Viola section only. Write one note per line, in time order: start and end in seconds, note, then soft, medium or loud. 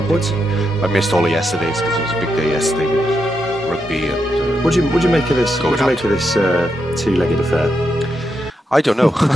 0.00 0.75 G#4 medium
0.75 1.53 B4 loud
1.52 2.26 A#4 loud
2.27 3.79 G4 loud
3.78 4.89 G#4 loud
4.89 5.26 A#4 loud
5.26 6.01 B4 loud
6.00 6.75 A#4 loud
6.76 8.30 G#4 loud
8.30 8.50 A4 loud